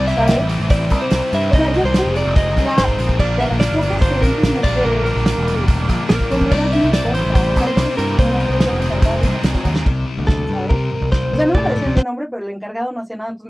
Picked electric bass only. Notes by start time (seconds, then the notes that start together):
Already playing: C2
0.18 C2
0.39 A1
0.60 A1
0.91 C2
1.12 C2
1.33 G2
1.53 C2
1.84 C2
2.05 F1
2.25 F1
2.57 C2
2.78 G#1
2.99 A#1
3.19 A#1
3.51 A#1
3.71 G1
3.91 G1
4.23 A#1
4.43 A#1
4.64 A#1
4.85 A#1
5.16 A#1
5.36 E1
5.57 E1
5.89 A#1
6.10 A#1
6.31 A#1
6.52 C2
6.83 C2
7.05 A1
7.25 A1
7.57 C2
7.77 C2
7.98 G2
8.19 C2
8.49 C2
8.71 F1
8.92 F1
9.23 C2
9.44 C2
9.65 D#2
9.86 C2
10.17 D2
10.49 G2
10.71 C3
11.01 C2
11.33 C2
11.54 A2
11.86 C3